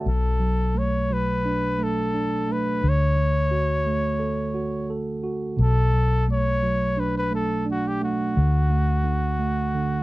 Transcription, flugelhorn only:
0.09 0.80 A4 medium
0.78 1.14 C#5 medium
1.13 1.85 B4 medium
1.83 2.54 A4 medium
2.52 2.91 B4 medium
2.89 4.93 C#5 medium
5.61 6.25 A4 medium
6.32 7.01 C#5 medium
6.99 7.16 B4 medium
7.18 7.33 B4 medium
7.35 7.66 A4 medium
7.71 7.89 F#4 medium
7.88 8.03 G4 medium
8.04 10.02 F#4 medium

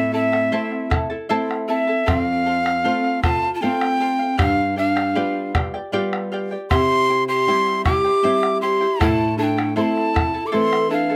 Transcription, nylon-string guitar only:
0.00 0.51 A2 medium
0.52 1.15 A3 medium
0.52 1.15 C4 medium
0.52 1.15 E4 medium
1.30 1.92 A3 medium
1.30 1.92 C4 medium
1.30 1.92 E4 medium
2.08 2.83 F2 medium
2.85 3.47 A3 medium
2.85 3.47 C4 medium
2.85 3.47 F4 medium
3.63 4.24 A3 medium
3.63 4.25 C4 medium
3.63 4.25 F4 medium
4.39 5.14 G2 medium
5.16 5.78 G3 medium
5.16 5.78 B3 medium
5.16 5.79 F4 medium
5.93 6.55 G3 medium
5.93 6.55 B3 medium
5.93 6.55 F4 medium
6.71 7.45 C3 medium
7.47 8.09 G3 medium
7.47 8.09 C4 soft
7.47 8.09 E4 medium
8.24 8.85 G3 medium
8.24 8.86 C4 soft
8.24 8.86 E4 medium
9.01 9.75 A2 medium
9.77 10.38 A3 medium
9.77 10.38 C4 soft
9.77 10.38 E4 medium
10.54 11.15 E3 medium
10.54 11.14 A3 medium
10.54 11.15 C4 medium

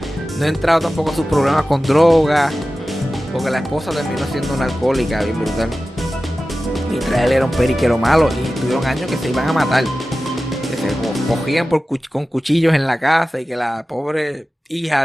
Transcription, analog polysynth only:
0.00 0.39 F3 medium
0.00 0.39 B3 medium
0.00 0.40 D4 medium
0.00 0.40 E4 medium
0.00 0.40 A4 medium
0.42 0.50 F3 medium
0.42 0.50 B3 medium
0.42 0.50 D4 medium
0.42 0.51 E4 medium
0.42 0.51 A4 medium
0.80 0.90 F3 medium
0.80 0.90 B3 medium
0.80 0.90 D4 medium
0.80 0.90 E4 medium
0.80 0.90 A4 medium
1.06 1.29 F3 loud
1.06 1.29 B3 medium
1.06 1.30 D4 medium
1.06 1.30 E4 medium
1.06 1.30 A4 loud
1.31 1.41 F3 medium
1.31 1.41 B3 medium
1.31 1.41 D4 medium
1.31 1.42 E4 medium
1.31 1.42 A4 loud
2.49 2.84 F3 medium
2.49 2.84 B3 medium
2.49 2.85 D4 medium
2.49 2.85 A4 loud
2.49 2.85 E5 medium
2.86 3.88 F3 medium
2.86 3.88 B3 medium
2.86 3.88 D4 medium
2.86 3.89 A4 medium
2.86 3.88 E5 medium
3.90 4.53 G3 medium
3.90 4.53 B3 medium
3.90 4.54 D4 medium
3.90 4.54 E4 medium
3.90 4.54 B4 medium
4.57 4.65 G3 medium
4.57 4.65 B3 medium
4.57 4.65 D4 medium
4.57 4.65 E4 medium
4.57 4.65 B4 medium
4.95 5.04 G3 medium
4.95 5.04 B3 medium
4.95 5.04 D4 medium
4.95 5.04 E4 medium
4.95 5.04 B4 medium
5.21 5.44 G3 loud
5.21 5.44 B3 medium
5.21 5.44 D4 medium
5.21 5.44 E4 medium
5.21 5.44 B4 loud
5.46 5.55 G3 medium
5.46 5.55 B3 medium
5.46 5.56 D4 medium
5.46 5.56 E4 medium
5.46 5.56 B4 loud
6.63 6.98 G3 medium
6.63 6.98 B3 medium
6.63 6.99 D4 medium
6.63 6.99 E4 medium
6.63 6.99 B4 loud
7.00 8.01 G3 medium
7.00 8.02 B3 medium
7.00 8.02 D4 medium
7.00 8.02 E4 medium
7.00 8.02 B4 medium
8.04 8.67 G3 medium
8.04 8.67 C4 medium
8.04 8.67 D4 medium
8.04 8.68 E4 medium
8.04 8.68 B4 medium
8.70 8.78 G3 medium
8.70 8.78 C4 medium
8.70 8.78 D4 medium
8.70 8.78 E4 medium
8.70 8.78 B4 medium
9.07 9.17 G3 medium
9.07 9.17 C4 medium
9.07 9.17 D4 medium
9.07 9.17 E4 medium
9.07 9.18 B4 medium
9.33 9.57 G3 loud
9.33 9.57 C4 medium
9.33 9.57 D4 medium
9.33 9.57 E4 medium
9.33 9.57 B4 loud
9.60 9.69 G3 medium
9.60 9.69 C4 medium
9.60 9.69 D4 medium
9.60 9.69 E4 medium
9.60 9.69 B4 loud
10.77 11.12 G3 loud
10.77 11.12 C4 medium
10.77 11.12 D4 medium
10.77 11.13 E4 medium
11.14 11.40 G3 medium
11.14 11.41 C4 medium
11.14 11.41 D4 medium
11.14 11.41 E4 medium
11.14 11.41 B4 medium

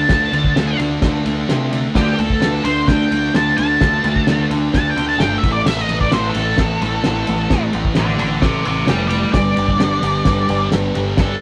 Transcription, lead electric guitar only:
0.00 0.78 A5 medium
1.97 2.19 G4 loud
2.20 2.64 A4 loud
2.65 2.88 C5 loud
2.88 3.33 G5 loud
3.36 3.56 A5 medium
3.57 4.48 A5 loud
4.75 4.89 A5 loud
4.90 5.05 G5 medium
5.09 5.20 A5 medium
5.20 5.38 G5 loud
5.38 5.52 E5 medium
5.52 5.66 D5 medium
5.66 5.81 E5 medium
5.81 5.97 D#5 medium
6.01 6.13 D5 loud
6.13 6.28 C5 medium
6.30 7.63 A4 loud
7.97 8.19 A4 medium
7.97 8.19 D5 loud
8.20 8.41 A4 medium
8.20 8.42 D5 medium
8.42 8.64 C5 medium
8.42 8.65 E5 loud
8.67 8.88 C5 medium
8.67 8.89 E5 medium
8.89 9.07 D5 medium
8.89 9.08 G5 medium
9.08 9.31 D5 medium
9.08 9.33 G5 medium
9.33 10.68 D5 loud
11.21 11.41 A4 loud

